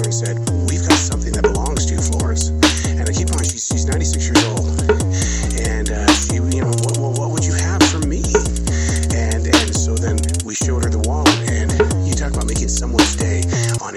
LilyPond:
<<
  \new Staff \with { instrumentName = "808-style bass" } { \clef bass \time 4/4 \key bes \minor \tempo 4 = 139 bes,4 f,4. bes,,8 bes,,8 bes,,8 | ees,8 ees,8 ees,4. ees,8 ges,16 ees,8 f,16 | r8 ees,8 ees,4 bes,8 ees,8 ees,8 ges,8 | bes,,8 bes,,8 bes,,8. des,8. f,8. bes,8.~ |
bes,4 f,4. bes,,8 bes,,8 bes,,8 | ees,8 ees,8 ees,4. ees,8 ges,16 ees,8 f,16 | r8 ees,8 ees,4 bes,8 ees,8 ees,8 ges,8 | bes,,8 bes,,8 bes,,8. des,8. f,8. bes,8. | }
  \new DrumStaff \with { instrumentName = "Drums" } \drummode { \time 4/4 hh8 hh8 hh8 hh8 <hc hh sn>8 hh8 hh16 ss16 hh16 hh16 | \tuplet 3/2 { hh16 r16 r16 hh16 hh16 hh16 } hh8 hh8 \tuplet 3/2 { <hc hh sn>16 hh16 hh16 hh16 r16 r16 } hh8 hh32 hh32 hh32 hh32 | hh8 hh8 hh8 hh8 <hc hh sn>8 hh8 hh16 ss16 hh8 | \tuplet 3/2 { hh16 r16 r16 hh16 hh16 hh16 } hh8 hh8 \tuplet 3/2 { <hc hh sn>16 hh16 hh16 hh16 r16 r16 } hh8 hh32 hh32 hh32 hh32 |
hh8 hh8 hh8 hh8 <hc hh sn>8 hh8 hh16 ss16 hh16 hh16 | \tuplet 3/2 { hh16 r16 r16 hh16 hh16 hh16 } hh8 hh8 \tuplet 3/2 { <hc hh sn>16 hh16 hh16 hh16 r16 r16 } hh8 hh32 hh32 hh32 hh32 | hh8 hh8 hh8 hh8 <hc hh sn>8 hh8 hh16 ss16 hh8 | \tuplet 3/2 { hh16 r16 r16 hh16 hh16 hh16 } hh8 hh8 \tuplet 3/2 { <hc hh sn>16 hh16 hh16 hh16 r16 r16 } hh8 hh32 hh32 hh16 | }
>>